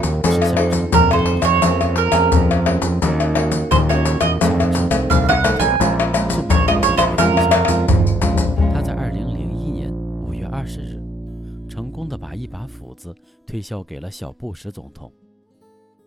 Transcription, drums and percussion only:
0.03 pandeiro, maracas
0.24 pandeiro, maracas, surdo
0.42 pandeiro, tamborim, maracas
0.57 pandeiro, tamborim
0.73 pandeiro, maracas, surdo
0.92 pandeiro, maracas, surdo
1.11 pandeiro, tamborim, maracas
1.26 pandeiro
1.42 pandeiro, tamborim, maracas, surdo
1.62 pandeiro, tamborim, maracas, surdo
1.81 pandeiro, tamborim, maracas, surdo
1.96 pandeiro
2.12 pandeiro, tamborim, maracas, surdo
2.32 pandeiro, maracas, surdo
2.51 pandeiro, tamborim, maracas
2.66 pandeiro, tamborim, surdo
2.82 pandeiro, maracas
3.02 pandeiro, maracas, surdo
3.20 pandeiro, tamborim, maracas
3.35 pandeiro, tamborim
3.52 pandeiro, maracas, surdo
3.72 pandeiro, maracas, surdo
3.90 pandeiro, tamborim, maracas
4.05 pandeiro, maracas
4.21 pandeiro, tamborim, maracas, surdo
4.41 pandeiro, tamborim, maracas, surdo
4.60 pandeiro, tamborim, maracas, surdo
4.75 pandeiro, maracas
4.91 pandeiro, tamborim, maracas, surdo
5.11 pandeiro, maracas, surdo
5.30 pandeiro, tamborim, maracas
5.44 pandeiro, tamborim, maracas, surdo
5.60 pandeiro, maracas
5.81 pandeiro, maracas, surdo
6.00 pandeiro, tamborim, maracas
6.14 pandeiro, tamborim, maracas
6.30 pandeiro, maracas, surdo
6.50 pandeiro, maracas, surdo
6.68 pandeiro, tamborim, maracas
6.83 pandeiro, maracas
6.98 pandeiro, tamborim, maracas, surdo
7.18 pandeiro, tamborim, maracas, surdo
7.37 pandeiro, tamborim, maracas, surdo
7.51 pandeiro, tamborim, maracas
7.65 pandeiro, tamborim, maracas, surdo
7.88 surdo, pandeiro, maracas
8.00 surdo
8.07 pandeiro, maracas
8.22 pandeiro, maracas, surdo
8.34 pandeiro, maracas, surdo
8.46 surdo
8.58 surdo

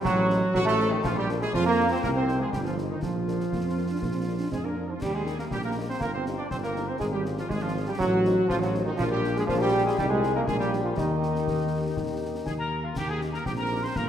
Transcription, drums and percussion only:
0.05 concert bass drum, snare
0.30 snare
0.55 concert bass drum, snare
0.67 snare
0.80 snare
1.04 concert bass drum, snare, crash
1.29 snare
1.42 snare
1.54 concert bass drum, snare
2.03 concert bass drum, snare
2.28 snare
2.53 concert bass drum, snare
2.65 snare
2.78 snare
3.02 concert bass drum, snare
3.28 snare
3.40 snare
3.53 concert bass drum, snare
4.02 concert bass drum, snare
4.52 concert bass drum, snare
5.02 concert bass drum, snare, crash
5.27 snare
5.39 snare
5.51 concert bass drum, snare
6.01 concert bass drum, snare
6.26 snare
6.51 concert bass drum, snare
6.63 snare
6.76 snare
7.00 concert bass drum, snare
7.25 snare
7.37 snare
7.50 concert bass drum, snare
8.00 concert bass drum, snare
8.25 snare
8.50 concert bass drum, snare
8.62 snare
8.74 snare
8.99 concert bass drum, snare, crash
9.24 snare
9.36 snare
9.49 concert bass drum, snare
9.98 concert bass drum, snare
10.23 snare
10.48 concert bass drum, snare
10.60 snare
10.73 snare
10.98 concert bass drum, snare
11.23 snare
11.35 snare
11.48 concert bass drum, snare
11.97 concert bass drum, snare
12.46 concert bass drum, snare
12.96 concert bass drum, snare, crash
13.21 snare
13.34 snare
13.46 concert bass drum, snare
13.96 concert bass drum, snare

